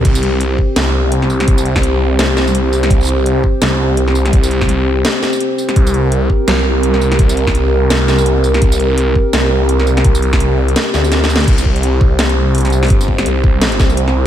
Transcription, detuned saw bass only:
0.05 C2
0.76 C2
1.48 C2
1.83 C2
2.19 C2
2.90 C2
3.62 C2
4.33 C2
4.69 C2
5.76 C2
6.48 C2
7.19 C2
7.55 C2
7.91 C2
8.62 C2
9.33 C2
10.05 C2
10.41 C2
10.94 D2
11.48 C2
12.19 C2
12.90 G1
13.26 C2
13.80 C2
14.15 C2

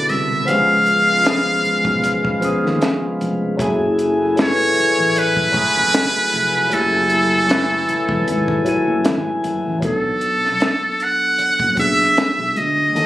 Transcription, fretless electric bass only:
0.10 C2
0.49 C#2
1.66 muted fretless electric bass stroke
1.85 B1
2.44 muted fretless electric bass stroke
2.64 D#2
3.21 F1
3.60 F#1
4.78 muted fretless electric bass stroke
4.98 A1
5.55 muted fretless electric bass stroke
5.77 F#1
6.33 F1
6.73 F#1
7.90 muted fretless electric bass stroke
8.10 E1
8.28 G#1
8.67 muted fretless electric bass stroke
8.88 F#1
9.06 G#1
9.45 F#1
9.66 A1
9.83 B1
11.39 muted fretless electric bass stroke
11.60 F#1
12.38 B1
12.57 D2
12.95 D#2

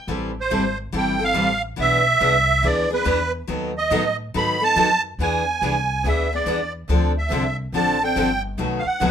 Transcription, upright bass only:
0.07 A1
0.51 G#1
0.93 G1
1.35 A1
1.79 B1
2.21 C2
2.63 D2
3.06 E2
3.48 D#2
3.91 A2
4.35 G#2
4.76 F#2
5.19 E2
5.62 C2
6.04 D2
6.46 E2
6.89 D2
7.31 C2
7.72 A1
8.16 G1
8.58 B1
8.85 muted upright bass stroke
9.01 C#2

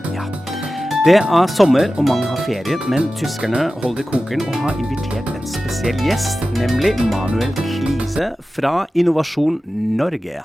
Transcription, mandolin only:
Already playing: F#5
0.47 G5
0.91 A5
1.49 F#5
2.07 E5
2.36 E5
2.65 D5
3.24 F#5
4.40 E4
4.53 D4
5.54 F#4
5.98 A4
6.11 G4
6.25 G4
6.55 E4
6.69 F#4
6.82 G4
6.98 E4
7.12 D4
7.41 C4
7.56 E4

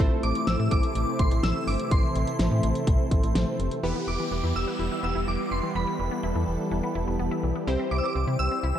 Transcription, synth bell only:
0.23 D6
0.47 E6
0.71 D6
1.19 C6
1.43 E6
1.68 D6
1.92 C6
4.08 D6
4.56 E6
5.04 E6
5.28 D6
5.52 C6
5.76 B5
7.91 D6
7.98 E6
8.05 D6
8.39 E6

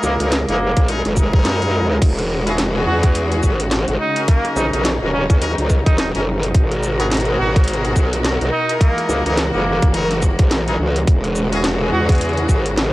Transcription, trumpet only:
0.04 A#3
0.21 A#3
0.48 A#3
2.87 F#4
3.03 F#4
4.00 D#4
4.28 A#3
4.56 D#4
4.73 D#4
5.13 C#4
5.30 C#4
5.86 D#4
5.98 D#4
7.39 F#4
7.56 F#4
8.52 D#4
8.81 A#3
9.09 A#3
9.25 A#3
9.53 A#3
11.93 F#4
12.09 F#4

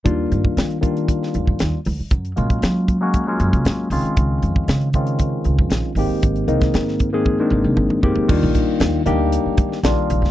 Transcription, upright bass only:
0.06 D#2
0.32 G2
0.57 D#3
1.35 D#2
1.47 G2
1.61 D#2
1.86 D2
2.00 muted upright bass stroke
2.11 F#2
2.38 A#2
2.63 F#3
3.40 F#2
3.53 C3
3.65 G#2
3.90 C#2
4.03 muted upright bass stroke
4.17 C#2
4.43 F2
4.68 C#3
5.45 C#2
5.58 F2
5.70 A#1
5.95 G#1
6.09 muted upright bass stroke
6.23 G#1
6.48 C2
6.74 G#2
7.51 G#1
7.64 C2
7.77 G#1
8.03 G1
8.16 muted upright bass stroke
8.29 D#2
8.43 A#1
8.80 D#2
9.06 D2
9.46 muted upright bass stroke
9.58 D#3
9.83 A#1
10.10 A#1
10.22 D2

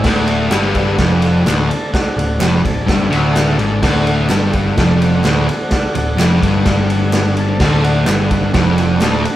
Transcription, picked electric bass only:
0.05 D1
0.51 G1
0.99 F1
1.46 D1
2.16 D1
2.41 F1
2.65 D1
2.89 G1
3.12 D1
3.60 G#1
3.83 D1
4.31 G1
4.78 F1
5.25 D1
5.96 D1
6.18 F1
6.43 G1
7.60 D1
8.09 G1
8.55 F1
9.03 D1

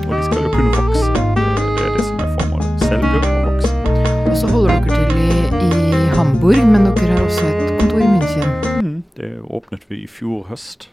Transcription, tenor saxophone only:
0.12 G4
0.33 A4
0.53 G#4
0.75 G4
0.88 A4
1.02 G4
1.16 F4
1.36 G4
1.58 G#4
2.83 D#4
3.02 C#4
3.23 D4
3.45 G3
3.66 A#3
3.85 D#4
4.69 F4
4.90 D4
5.10 C4
5.52 A#3
5.72 D4
5.93 C4
6.56 A#3
6.77 A#3
6.96 G#3
8.00 F4
8.21 D4
8.43 C4
8.65 C4

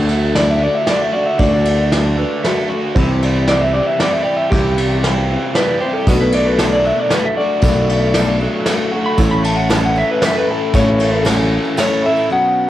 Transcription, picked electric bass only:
Already playing: D2
1.40 D2
2.96 C2
4.52 C2
6.07 B1
7.62 B1
9.18 A1
10.74 A1

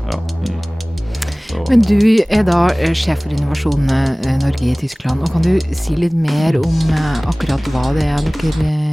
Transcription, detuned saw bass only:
Already playing: A1
0.12 E2
0.98 A1
1.15 D2
1.49 D2
2.35 D2
2.86 D2
3.72 A1
3.89 D2
4.23 D2
5.09 D2
5.61 D2
5.78 A1
6.63 A1
6.81 G1
7.15 A1
8.01 E1
8.52 A1

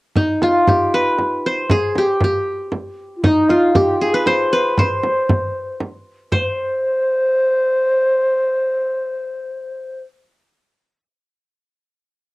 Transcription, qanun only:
0.16 D#4
0.43 F4
0.68 G4
0.94 B4
1.46 C5
1.71 G#4
1.98 G4
2.24 G4
3.24 D#4
3.50 F4
3.75 G4
4.01 G#4
4.14 B4
4.27 C5
4.53 B4
4.79 C5
6.32 C5

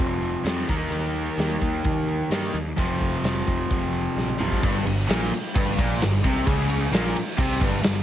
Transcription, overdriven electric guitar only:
Already playing: F2 C3 F3
0.44 F2 C3
0.48 F3
0.68 D#3 A#3 D#4
2.31 D#3 A#3 D#4
2.77 F2 C3 F3
4.39 F2 C3 F3
4.63 G2
4.87 G2
5.09 A#2
5.32 muted overdriven electric guitar stroke
5.55 G2
5.79 A#2
6.01 G2
6.24 C3
6.46 C#3
6.93 A#2
7.15 muted overdriven electric guitar stroke
7.38 C3
7.60 G2
7.83 G2

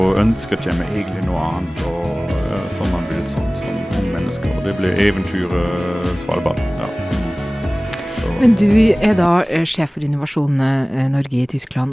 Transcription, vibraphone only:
Already playing: E5
2.05 D#5
3.40 E5
3.94 B4
4.29 C#5
4.48 D#5
6.33 D#5
7.66 E5
8.20 B4
8.55 C#5
8.73 D#5

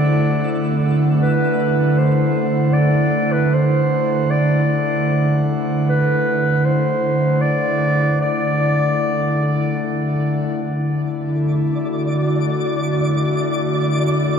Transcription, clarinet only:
Already playing: D5
1.22 B4
1.98 C5
2.73 D5
3.32 B4
3.54 C5
4.30 D5
5.89 B4
6.65 C5
7.41 D5
8.21 D5

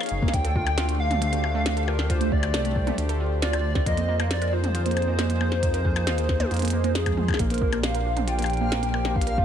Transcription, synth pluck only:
0.00 A#4
0.23 A#3
0.45 A4
0.56 F4
0.78 F4
0.89 A3
1.11 A3
1.22 A3
1.33 A3
1.44 A3
1.55 A3
1.77 A4
1.88 F4
2.10 F4
2.21 A3
2.43 A3
2.54 A3
2.65 A3
2.76 A3
2.87 A3
3.09 A4
3.20 F4
3.42 F4
3.53 A3
3.75 A3
3.86 A#3
3.97 A#3
4.08 A#3
4.19 A#3
4.42 A#4
4.53 F4
4.75 F4
4.86 A#3
5.08 A#3
5.19 A#3
5.30 A#3
5.41 A#3
5.52 A#3
5.74 A#4
5.85 F4
6.07 F4
6.18 A#3
6.40 A#3
6.51 A#3
6.62 A#3
6.73 A#3
6.84 A#3
7.06 G#3
7.17 F3
7.28 A#3
7.39 A#3
7.50 A#3
7.62 A#3
7.73 A#3
7.95 A#4
8.06 F4
8.17 D4
8.28 F4
8.39 A#3
8.61 A#3
8.72 A#3
8.83 A#3
8.94 A#3
9.05 A#3
9.27 A#4
9.38 F4

